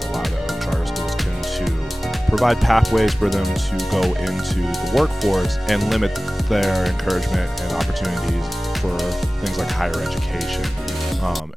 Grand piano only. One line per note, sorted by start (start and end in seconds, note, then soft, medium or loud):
0.00 0.11 D4 medium
0.00 0.11 G#4 medium
0.00 0.11 A#4 medium
0.00 0.11 F5 loud
0.14 0.46 D4 medium
0.14 0.46 G#4 medium
0.14 0.46 A#4 medium
0.14 0.46 F5 medium
0.49 0.82 D4 loud
0.49 0.82 G#4 medium
0.49 0.82 A#4 medium
0.49 0.82 F5 loud
0.85 1.17 D4 medium
0.85 1.17 G#4 medium
0.85 1.17 A#4 medium
0.85 1.17 G5 loud
1.20 1.64 C#4 medium
1.20 1.64 F#4 medium
1.20 1.64 A#4 medium
1.20 1.64 D#5 loud
1.67 2.00 C#4 medium
1.67 2.00 F#4 medium
1.67 2.00 A#4 medium
1.67 2.00 D#5 medium
2.03 2.35 C#4 medium
2.03 2.35 F#4 medium
2.03 2.35 A#4 medium
2.03 2.35 D#5 medium
2.38 2.71 C#4 medium
2.38 2.71 F#4 medium
2.38 2.71 A#4 medium
2.38 2.71 D#5 loud
2.74 3.06 C#4 medium
2.74 3.06 F#4 medium
2.74 3.06 A#4 medium
2.74 3.06 F#5 loud
3.21 3.53 C#4 medium
3.21 3.53 F#4 medium
3.21 3.53 A#4 medium
3.21 3.53 D#5 loud
3.56 3.89 C#4 medium
3.56 3.89 F#4 medium
3.56 3.89 A#4 medium
3.56 3.89 E5 medium
3.92 4.24 C#4 medium
3.92 4.24 F#4 medium
3.92 4.24 A#4 medium
3.92 4.24 E5 medium
4.27 4.60 C#4 loud
4.27 4.60 F#4 medium
4.27 4.60 A#4 medium
4.27 4.60 E5 loud
4.63 4.95 C#4 medium
4.63 4.95 F#4 medium
4.63 4.95 A#4 medium
4.63 4.95 F#5 loud
4.98 5.42 C#4 medium
4.98 5.42 F#4 medium
4.98 5.42 A#4 medium
4.98 5.42 E5 loud
5.45 5.78 C#4 medium
5.45 5.78 F#4 medium
5.45 5.78 A#4 medium
5.45 5.78 E5 medium
5.81 6.13 C#4 medium
5.81 6.13 F#4 medium
5.81 6.13 A#4 medium
5.81 6.13 E5 medium
6.16 6.49 C#4 medium
6.16 6.49 F#4 medium
6.16 6.49 A#4 medium
6.16 6.49 E5 loud
6.52 6.84 C#4 medium
6.52 6.84 F#4 medium
6.52 6.84 A#4 medium
6.52 6.84 F#5 loud
6.87 7.31 D4 medium
6.87 7.31 G#4 medium
6.87 7.31 A#4 medium
6.87 7.31 F5 loud
7.34 7.67 D4 medium
7.34 7.67 G#4 medium
7.34 7.67 A#4 medium
7.34 7.67 F5 medium
7.70 8.02 D4 medium
7.70 8.02 G#4 medium
7.70 8.02 A#4 medium
7.70 8.02 F5 medium
8.05 8.38 D4 loud
8.05 8.38 G#4 medium
8.05 8.38 A#4 medium
8.05 8.38 F5 loud
8.41 8.73 D4 medium
8.41 8.73 G#4 medium
8.41 8.73 A#4 medium
8.41 8.73 G5 loud
8.76 9.20 C#4 medium
8.76 9.20 F#4 medium
8.76 9.20 A#4 medium
8.76 9.20 D#5 loud
9.23 9.56 C#4 medium
9.23 9.56 F#4 medium
9.23 9.56 A#4 medium
9.23 9.56 D#5 medium
9.59 9.91 C#4 medium
9.59 9.91 F#4 medium
9.59 9.91 A#4 medium
9.59 9.91 D#5 medium
9.94 10.27 C#4 loud
9.94 10.27 F#4 medium
9.94 10.27 A#4 medium
9.94 10.27 D#5 loud
10.30 10.62 C#4 medium
10.30 10.62 F#4 medium
10.30 10.62 A#4 medium
10.30 10.62 F#5 medium
10.77 11.09 C#4 medium
10.77 11.09 F#4 medium
10.77 11.09 A#4 medium
10.77 11.09 D#5 medium
11.12 11.40 C#4 medium
11.12 11.40 F#4 medium
11.12 11.40 A#4 medium
11.12 11.40 E5 medium